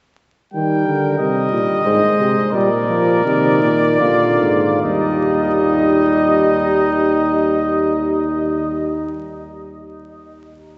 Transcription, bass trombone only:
0.55 D#3
0.87 D3
1.20 C3
1.52 A#2
1.86 G#2
2.20 C3
2.54 A#2
3.25 C3
3.62 A#2
4.01 A#2
4.41 G#2
4.83 D#2

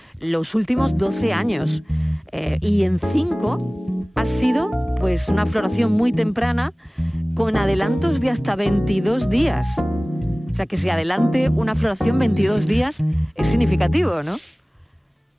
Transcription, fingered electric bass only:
0.78 D#2
1.05 muted fingered electric bass stroke
1.21 G#2
1.49 muted fingered electric bass stroke
1.61 D#3
1.77 muted fingered electric bass stroke
1.89 D#2
2.34 muted fingered electric bass stroke
2.46 D#2
2.62 F2
3.03 F#2
3.31 muted fingered electric bass stroke
3.46 B2
3.75 muted fingered electric bass stroke
3.88 F#3
4.03 muted fingered electric bass stroke
4.16 B1
4.60 muted fingered electric bass stroke
4.72 B1
4.88 B1
5.28 E2
5.57 muted fingered electric bass stroke
5.72 G#2
6.01 muted fingered electric bass stroke
6.14 E3
6.29 muted fingered electric bass stroke
6.42 E2
6.85 muted fingered electric bass stroke
6.98 E2
7.13 E2
7.54 C2
7.83 muted fingered electric bass stroke
7.97 F2
8.25 muted fingered electric bass stroke
8.38 C3
8.54 muted fingered electric bass stroke
8.66 B1
9.09 muted fingered electric bass stroke
9.22 B1
9.38 B1
9.79 D#2
10.21 A#1
10.49 A#1
10.77 F#2
11.46 D#2
11.74 D#2
11.88 muted fingered electric bass stroke
12.01 F#2
12.57 D#3
12.73 D#2
12.85 muted fingered electric bass stroke
12.99 D#3
13.13 D#2
13.27 muted fingered electric bass stroke
13.40 A#1
13.56 D#2
13.96 F#2

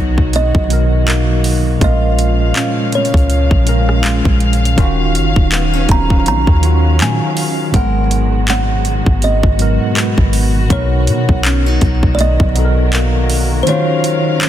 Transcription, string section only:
Already playing: B2 D#3 F#3 F#4
1.82 C#3 F3 G#3 F5
4.78 D#3 F#3 C#4
7.74 B2 G#3 F#4
10.70 D#3 F#3 A#4
13.67 C#4 F5

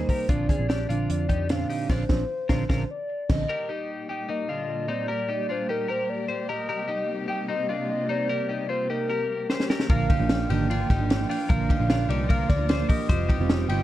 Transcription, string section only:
3.50 A#2 G3 A#3 G4
6.69 C3
9.89 A#2 F3 F4
13.11 C3 G3

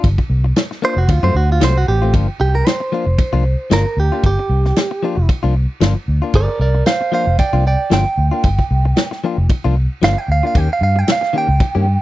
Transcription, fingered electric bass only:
0.04 G1
0.30 C2
0.96 F1
1.08 D2
1.23 F#2
1.35 D2
1.62 C2
1.88 A1
2.13 G1
2.40 C2
3.06 F1
3.33 C2
3.71 G1
3.97 D2
4.24 G1
4.49 C2
5.17 F1
5.44 C2
5.81 G1
6.08 D2
6.34 G1
6.59 C2
7.27 F1
7.53 C2
7.91 G1
8.18 D2
8.44 G1
8.71 C2
9.38 F1
9.65 C2
10.02 G1
10.28 D2
10.55 D#2
10.81 G2
11.48 C#2
11.75 G2

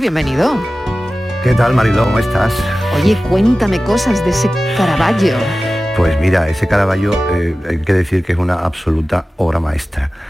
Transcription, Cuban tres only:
0.42 A4
0.86 F#4
1.29 D4
1.72 F#4
1.94 D4
2.16 F#4
2.59 D4
3.02 B4
3.46 D5
3.89 B4
4.32 G4
4.75 D4
5.18 E4
5.40 C#4
5.62 E4
6.05 C#4
6.49 A4
6.91 D5
7.12 D4 A4 D5

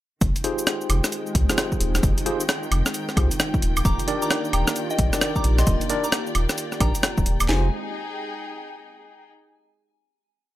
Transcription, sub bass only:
0.21 F1
0.90 F1
1.35 C2
1.80 D#1
2.03 F1
2.71 F1
3.17 C2
3.62 D#1
3.85 D#1
4.53 D#1
4.99 A#1
5.44 A#1
5.67 D#1
6.35 D#1
6.80 A#1
7.18 D#1
7.26 D#1
7.41 D#1
7.49 F1

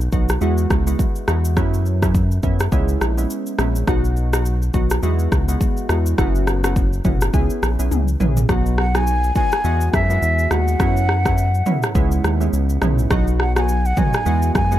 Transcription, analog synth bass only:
0.13 B1
0.41 E2
0.70 C#2
1.28 E2
1.57 F#2
2.43 F#2
2.72 C#2
3.01 A#1
3.59 A#1
3.88 B1
4.74 B1
5.03 E2
5.32 C#2
5.89 E2
6.18 F#1
7.05 F#1
7.34 C#2
7.62 A#1
7.79 B1
7.91 C#2
8.20 A#1
8.49 B1
9.64 E2
9.94 F#2
10.22 E2
10.51 D#2
10.80 F#2
11.95 C#2
12.24 D#2
12.53 C#2
12.82 B1
13.11 B1
14.26 E2
14.55 F#2

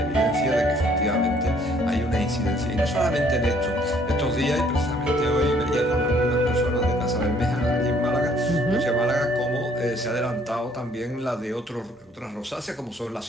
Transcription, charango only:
Already playing: F#5
0.00 D5
0.14 A4 D5 F#5
0.47 A4 D5 F#5
0.64 D5 F#5
0.79 A#4 C#5 F#5
1.13 A#4 C#5 F#5
1.30 C#5 F#5
1.46 A#4 C#5 F#5
1.79 A#4 C#5 F#5
1.96 C#5 F#5
2.13 B4 D5 F#5
2.46 B4 D5 F#5
2.61 D5 F#5
2.78 B4 D5 F#5
3.11 B4 D5 F#5
3.26 D5 F#5
3.43 G4 B4 D5 G5 B5
3.76 B4 D5 G5 B5
3.93 B4 D5 B5
4.09 G4 B4 D5 G5 B5
4.42 B4 D5 G5 B5
4.59 B4 D5 B5
4.74 A4 D5 F#5
5.07 A4 D5 F#5
5.24 D5 F#5
5.41 A4 D5 F#5
5.75 A4 D5 F#5
5.91 D5 F#5
6.09 B4 D5 F#5
6.45 B4 D5 F#5
6.64 D5 F#5
6.82 B4 D5 F#5
7.20 B4 D5 F#5
7.40 D5 F#5
7.58 B4
7.64 D5
7.69 F#5

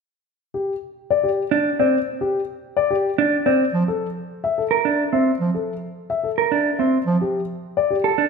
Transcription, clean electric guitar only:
1.51 D4
1.79 C4
3.18 D4
3.46 C4
4.71 A#4
4.85 D4
5.13 C4
6.38 A#4
6.52 D4
6.79 C4
8.04 A4
8.18 D4

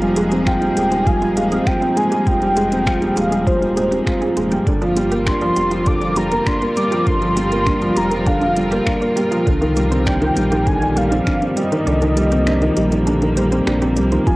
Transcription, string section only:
Already playing: F3 A#3 D#4 G#4
4.67 G3
4.83 F4
5.13 C4
6.10 A#4
9.47 F3
9.65 G3
9.95 A#3

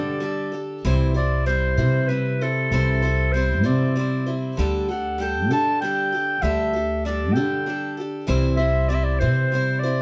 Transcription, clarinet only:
Already playing: D5
1.16 D5
1.46 C5
2.08 B4
2.42 A4
3.32 C5
3.66 D5
4.90 F#5
5.21 G5
5.52 A5
5.81 G5
6.42 E5
7.06 D5
7.33 G5
8.57 E5
8.89 D5
8.94 E5
9.04 D5
9.19 C5
9.79 D5

